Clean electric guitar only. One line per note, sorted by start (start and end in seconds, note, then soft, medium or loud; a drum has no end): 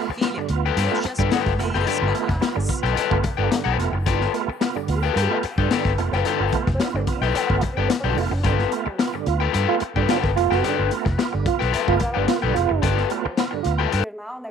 0.10 muted clean electric guitar stroke medium
0.24 muted clean electric guitar stroke soft
0.38 muted clean electric guitar stroke soft
0.66 0.76 F4 medium
0.66 0.77 A4 medium
0.66 0.77 B4 medium
0.66 0.78 G5 medium
0.77 0.97 F4 loud
0.77 0.98 A4 medium
0.77 0.98 B4 medium
0.77 0.98 G5 loud
1.05 muted clean electric guitar stroke soft
1.19 1.30 F4 medium
1.19 1.31 A4 medium
1.19 1.32 B4 medium
1.19 1.32 G5 medium
1.31 1.52 F4 medium
1.31 1.52 A4 medium
1.31 1.53 B4 medium
1.31 1.53 G5 medium
1.59 muted clean electric guitar stroke soft
1.74 1.85 F4 medium
1.74 1.86 A4 medium
1.74 1.87 B4 medium
1.74 1.87 G5 medium
1.87 2.12 F4 medium
1.87 2.12 A4 medium
1.87 2.12 B4 medium
1.87 2.13 G5 loud
2.28 muted clean electric guitar stroke soft
2.41 muted clean electric guitar stroke soft
2.56 muted clean electric guitar stroke soft
2.83 2.94 F4 medium
2.83 2.94 A4 medium
2.83 2.95 B4 medium
2.83 2.96 G5 medium
2.95 3.16 F4 medium
2.95 3.16 A4 medium
2.95 3.16 B4 loud
2.95 3.17 G5 medium
3.23 muted clean electric guitar stroke soft
3.37 3.49 F4 soft
3.37 3.50 A4 medium
3.37 3.50 B4 medium
3.37 3.50 G5 medium
3.50 muted clean electric guitar stroke soft
3.64 3.76 F4 medium
3.64 3.77 A4 medium
3.64 3.77 B4 medium
3.64 3.77 G5 medium
3.78 muted clean electric guitar stroke soft
3.93 muted clean electric guitar stroke soft
4.06 4.31 F4 medium
4.06 4.32 A4 medium
4.06 4.32 B4 medium
4.06 4.32 G5 loud
4.49 muted clean electric guitar stroke soft
4.61 muted clean electric guitar stroke soft
4.76 muted clean electric guitar stroke medium
5.03 5.15 F4 medium
5.03 5.16 A4 medium
5.03 5.16 B4 medium
5.03 5.17 G5 medium
5.16 5.36 F4 medium
5.16 5.37 A4 loud
5.16 5.37 B4 loud
5.16 5.37 G5 loud
5.44 muted clean electric guitar stroke soft
5.58 5.70 F4 soft
5.58 5.71 A4 medium
5.58 5.72 B4 medium
5.58 5.72 G5 medium
5.72 5.91 F4 medium
5.72 5.92 A4 loud
5.72 5.92 B4 loud
5.72 5.92 G5 loud
5.99 muted clean electric guitar stroke soft
6.14 6.24 F4 medium
6.14 6.25 A4 medium
6.14 6.26 B4 medium
6.14 6.26 G5 medium
6.25 6.51 F4 medium
6.25 6.51 A4 loud
6.25 6.52 B4 medium
6.25 6.52 G5 loud
6.67 muted clean electric guitar stroke soft
6.81 muted clean electric guitar stroke soft
6.96 muted clean electric guitar stroke medium
7.22 7.33 F4 medium
7.22 7.34 A4 medium
7.22 7.35 B4 medium
7.22 7.35 G5 medium
7.34 7.55 F4 medium
7.34 7.55 A4 medium
7.34 7.56 B4 medium
7.34 7.56 G5 loud
7.63 muted clean electric guitar stroke soft
7.77 7.88 F4 medium
7.77 7.88 A4 medium
7.77 7.89 B4 medium
7.77 7.89 G5 medium
7.89 muted clean electric guitar stroke soft
8.04 8.17 F4 medium
8.04 8.16 A4 medium
8.04 8.17 B4 medium
8.04 8.18 G5 medium
8.18 muted clean electric guitar stroke soft
8.31 muted clean electric guitar stroke soft
8.44 8.70 F4 medium
8.44 8.70 A4 medium
8.44 8.71 B4 medium
8.44 8.71 G5 medium
8.86 muted clean electric guitar stroke medium
8.99 muted clean electric guitar stroke soft
9.14 muted clean electric guitar stroke soft
9.40 9.52 F4 medium
9.40 9.52 A4 medium
9.40 9.53 B4 medium
9.40 9.53 G5 medium
9.53 9.74 F4 medium
9.53 9.74 A4 loud
9.53 9.74 B4 loud
9.53 9.75 G5 loud
9.81 muted clean electric guitar stroke soft
9.96 10.08 F4 soft
9.96 10.08 A4 medium
9.96 10.09 B4 medium
9.96 10.09 G5 medium
10.09 10.29 F4 medium
10.09 10.30 A4 medium
10.09 10.30 B4 medium
10.09 10.30 G5 medium
10.36 muted clean electric guitar stroke soft
10.51 10.63 F4 medium
10.51 10.63 A4 medium
10.51 10.63 B4 medium
10.51 10.64 G5 medium
10.64 10.89 F4 medium
10.64 10.90 A4 medium
10.64 10.90 B4 loud
10.64 10.90 G5 loud
11.05 muted clean electric guitar stroke medium
11.18 muted clean electric guitar stroke soft
11.33 muted clean electric guitar stroke soft
11.59 11.71 F4 medium
11.59 11.72 A4 medium
11.59 11.72 B4 medium
11.59 11.73 G5 medium
11.72 11.93 F4 medium
11.72 11.93 A4 medium
11.72 11.94 B4 medium
11.72 11.94 G5 loud
11.99 muted clean electric guitar stroke soft
12.14 12.26 F4 soft
12.14 12.26 A4 soft
12.14 12.26 B4 medium
12.14 12.27 G5 medium
12.27 muted clean electric guitar stroke soft
12.42 12.54 F4 medium
12.42 12.54 A4 medium
12.42 12.55 B4 medium
12.42 12.55 G5 medium
12.55 muted clean electric guitar stroke soft
12.69 muted clean electric guitar stroke soft
12.82 13.08 F4 medium
12.82 13.08 A4 medium
12.82 13.09 B4 loud
12.82 13.09 G5 loud
13.26 muted clean electric guitar stroke medium
13.37 muted clean electric guitar stroke soft
13.51 muted clean electric guitar stroke soft
13.79 13.90 F4 medium
13.79 13.91 A4 medium
13.79 13.92 B4 medium
13.79 13.93 G5 medium
13.92 14.04 F4 medium
13.92 14.04 A4 medium
13.92 14.04 B4 medium
13.92 14.04 G5 loud